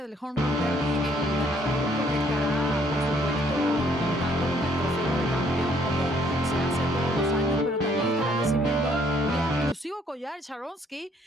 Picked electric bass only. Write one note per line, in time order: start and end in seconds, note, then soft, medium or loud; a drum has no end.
0.37 0.51 D2 medium
0.59 0.73 F2 medium
0.81 1.09 D2 medium
1.22 1.50 D2 medium
1.66 1.79 C2 medium
1.86 2.00 A2 medium
2.08 2.22 D2 medium
2.27 2.42 D2 medium
2.49 2.64 D2 medium
2.69 2.84 D2 medium
2.91 3.05 D2 medium
3.12 3.26 D2 medium
3.35 3.49 D2 medium
3.56 3.70 G2 medium
3.77 3.91 F1 medium
3.98 4.13 A1 medium
4.19 4.48 F1 medium
4.62 4.90 F1 medium
5.05 5.19 D2 medium
5.25 5.39 C2 medium
5.46 5.61 F1 medium
5.68 5.82 F1 medium
5.89 6.03 F1 medium
6.11 6.25 F1 medium
6.31 6.45 F1 medium
6.53 6.67 F1 medium
6.73 6.88 F1 medium
6.93 7.08 F1 medium
7.16 7.56 D2 medium
7.60 muted picked electric bass stroke soft
7.80 8.00 G2 medium
8.02 8.21 A2 medium
8.22 8.42 A#2 medium
8.44 8.63 D2 medium
8.65 9.24 D2 medium
9.28 9.48 E2 medium
9.50 9.69 D2 medium